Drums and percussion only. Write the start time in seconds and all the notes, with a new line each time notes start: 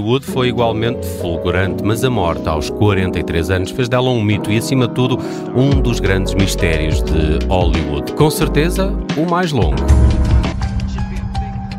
5.71 kick, closed hi-hat
6.06 closed hi-hat
6.39 snare, closed hi-hat
6.58 closed hi-hat
6.73 closed hi-hat
6.92 kick, closed hi-hat
7.07 closed hi-hat
7.41 closed hi-hat
7.61 kick
7.74 snare, closed hi-hat
8.08 closed hi-hat
8.41 closed hi-hat
8.76 closed hi-hat
9.09 snare, closed hi-hat
9.28 closed hi-hat
9.43 closed hi-hat
9.62 kick, closed hi-hat
9.77 closed hi-hat
10.10 closed hi-hat
10.31 kick
10.43 snare, closed hi-hat